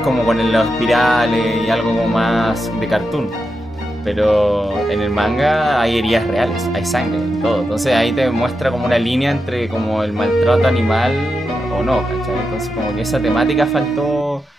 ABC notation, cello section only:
X:1
M:6/8
L:1/8
Q:3/8=44
K:Ebm
V:1 name="Cello section"
B,,6 | z3 A G2 | F2 E =D3 | z3 B A2 |
^F2 =F ^D3 |]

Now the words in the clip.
como con los espirales y algo como más de cartoon. Pero en el manga hay heridas reales, hay sangre y todo. Entonces ahí te muestra como una línea entre como el maltrato animal o no, ¿cachai? Entonces como que esa temática faltó